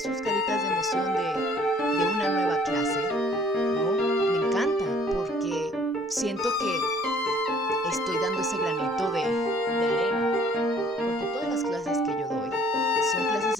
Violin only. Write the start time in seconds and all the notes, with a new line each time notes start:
0.26 A#5
0.48 A5
0.92 G5
1.36 F5
1.57 G5
1.80 A5
2.23 G5
2.67 F5
3.10 D#5
3.98 F5
4.42 D5
4.85 D#5
6.38 D#6
6.60 D6
7.04 C6
7.47 A5
7.90 C6
8.33 A5
8.78 G5
9.21 F5
10.11 G5
10.33 F5
10.56 D#5
11.00 F5
12.52 A#5
13.18 A5
13.41 A5